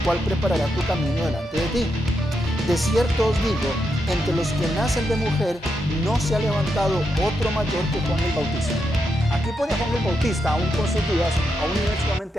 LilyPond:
<<
  \new Staff \with { instrumentName = "Lead electric guitar" } { \time 4/4 \key d \minor \tempo 4 = 118 r4 a'8 e''16 d''4. r8. | r16 d'16 f'16 a'16 a'16 bes'16 d''16 e''16 f''8 e''16 cis''16 d''16 cis''16 e''16 f''16 | g''16 f''16 e''16 ees''16 d''16 ees''16 e''16 g''4 r4 r16 | r16 bes'16 a'16 cis''16 d''16 ees''16 e''16 f''16 g''8 r8. a''16 g''16 e''16 |
f''8. e''16 d''16 cis''16 e''16 g''16 f''8 bes''16 gis''16 a''16 bes''16 g''16 e''16 | f''8. e''16 d''16 e''16 f''16 fis''16 f''16 d''16 e''16 cis''16 d''16 e''16 f''16 fis''16 | }
  \new Staff \with { instrumentName = "Distorted electric guitar" } { \clef bass \time 4/4 \key d \minor <d, a,>16 <d, a,>16 <d, a,>16 <d, a,>16 <d, a,>16 <d, a,>16 <ees, bes,>16 <d, a,>8 <d, a,>16 r8 <gis, ees>16 <d, a,>16 <d, a,>16 <d, a,>16 | <d, a,>8 <d, a,>16 <d, a,>16 <d, a,>16 <d, a,>16 <d, a,>16 <d, a,>16 <d, a,>16 <d, a,>16 <gis, ees>16 <d, a,>16 <g, d>16 <d, a,>16 <d, a,>16 <d, a,>16 | <g, d>16 <g, d>16 <g, d>16 <g, d>16 <g, d>16 <g, d>16 <gis, ees>16 <g, d>8 <g, d>16 r8 <cis gis>16 <g, d>16 <g, d>16 <g, d>16 | <g, d>8 <g, d>16 <g, d>16 <g, d>16 <g, d>16 <g, d>16 <g, d>16 <g, d>16 <g, d>16 <cis gis>16 <g, d>16 <c g>16 <g, d>16 <g, d>16 <g, d>16 |
<d, a,>16 <d, a,>16 <d, a,>16 <d, a,>16 <d, a,>16 <d, a,>16 <ees, bes,>16 <d, a,>8 <d, a,>16 r8 <gis, ees>16 <d, a,>16 <d, a,>16 <d, a,>16 | <d, a,>8 <d, a,>16 <d, a,>16 <d, a,>16 <d, a,>16 <ees, bes, ees>8. <d, a,>16 <f, c f>8 <ees, bes,>16 <f, c>16 <d, a, d>8 | }
  \new Staff \with { instrumentName = "Distorted electric guitar" } { \clef bass \time 4/4 \key d \minor <d, a,>16 <d, a,>16 <d, a,>16 <d, a,>16 <d, a,>16 <d, a,>16 <ees, bes,>16 <d, a,>8 <d, a,>16 r8 <gis, ees>16 <d, a,>16 <d, a,>16 <d, a,>16 | <d, a,>8 <d, a,>16 <d, a,>16 <d, a,>16 <d, a,>16 <d, a,>16 <d, a,>16 <d, a,>16 <d, a,>16 <gis, ees>16 <d, a,>16 <g, d>16 <d, a,>16 <d, a,>16 <d, a,>16 | <g, d>16 <g, d>16 <g, d>16 <g, d>16 <g, d>16 <g, d>16 <gis, ees>16 <g, d>8 <g, d>16 r8 <cis gis>16 <g, d>16 <g, d>16 <g, d>16 | <g, d>8 <g, d>16 <g, d>16 <g, d>16 <g, d>16 <g, d>16 <g, d>16 <g, d>16 <g, d>16 <cis gis>16 <g, d>16 <c g>16 <g, d>16 <g, d>16 <g, d>16 |
<d, a,>16 <d, a,>16 <d, a,>16 <d, a,>16 <d, a,>16 <d, a,>16 <ees, bes,>16 <d, a,>8 <d, a,>16 r8 <gis, ees>16 <d, a,>16 <d, a,>16 <d, a,>16 | <d, a,>8 <d, a,>16 <d, a,>16 <d, a,>16 <d, a,>16 <ees, bes, ees>8. <d, a,>16 <f, c f>8 <ees, bes,>16 <f, c>16 <d, a, d>8 | }
  \new Staff \with { instrumentName = "Distorted electric guitar" } { \clef bass \time 4/4 \key d \minor <d, a,>16 <d, a,>16 <d, a,>16 <d, a,>16 <d, a,>16 <d, a,>16 <ees, bes,>16 <d, a,>8 <d, a,>16 r8 <gis, ees>16 <d, a,>16 <d, a,>16 <d, a,>16 | <d, a,>8 <d, a,>16 <d, a,>16 <d, a,>16 <d, a,>16 <d, a,>16 <d, a,>16 <d, a,>16 <d, a,>16 <gis, ees>16 <d, a,>16 <g, d>16 <d, a,>16 <d, a,>16 <d, a,>16 | <g, d>16 <g, d>16 <g, d>16 <g, d>16 <g, d>16 <g, d>16 <gis, ees>16 <g, d>8 <g, d>16 r8 <cis gis>16 <g, d>16 <g, d>16 <g, d>16 | <g, d>8 <g, d>16 <g, d>16 <g, d>16 <g, d>16 <g, d>16 <g, d>16 <g, d>16 <g, d>16 <cis gis>16 <g, d>16 <c g>16 <g, d>16 <g, d>16 <g, d>16 |
<d, a,>16 <d, a,>16 <d, a,>16 <d, a,>16 <d, a,>16 <d, a,>16 <ees, bes,>16 <d, a,>8 <d, a,>16 r8 <gis, ees>16 <d, a,>16 <d, a,>16 <d, a,>16 | <d, a,>8 <d, a,>16 <d, a,>16 <d, a,>16 <d, a,>16 <ees, bes, ees>8. <d, a,>16 <f, c f>8 <ees, bes,>16 <f, c>16 <d, a, d>8 | }
  \new Staff \with { instrumentName = "Picked electric bass" } { \clef bass \time 4/4 \key d \minor d,,16 d,,16 d,,16 d,,16 d,,16 d,,16 ees,,16 d,,8 d,,16 r8 gis,,16 d,,16 d,,16 d,,16 | d,,8 d,,16 d,,16 d,,16 d,,16 d,,16 d,,16 d,,16 d,,16 gis,,16 d,,16 g,,16 d,,16 d,,16 d,,16 | g,,16 g,,16 g,,16 g,,16 g,,16 g,,16 gis,,16 g,,8 g,,16 r8 cis,16 g,,16 g,,16 g,,16 | g,,8 g,,16 g,,16 g,,16 g,,16 g,,16 g,,16 g,,16 g,,16 cis,16 g,,16 c,16 g,,16 g,,16 g,,16 |
d,,16 d,,16 d,,16 d,,16 d,,16 d,,16 ees,,16 d,,8 d,,16 r8 gis,,16 d,,16 d,,16 d,,16 | d,,8 d,,16 d,,16 d,,16 d,,16 ees,,8. d,,16 f,,8 ees,,16 f,,16 d,,8 | }
  \new DrumStaff \with { instrumentName = "Drums" } \drummode { \time 4/4 <cymc bd>4 <cymc sn>8 bd8 cymc4 <cymc sn>4 | <cymc bd>4 <cymc sn>4 <cymc bd>8 bd8 <cymc sn>4 | <cymc bd>4 <cymc sn>8 bd8 cymc4 <cymc sn>4 | <cymc bd>4 <cymc sn>4 <cymc bd>8 bd8 sn16 tommh16 toml16 tomfh16 |
<cymc bd>4 <cymc sn>8 bd8 cymc4 <cymc sn>4 | <cymc bd>4 <cymc sn>8 bd8 cymc16 bd8. <cymc sn>16 bd8. | }
>>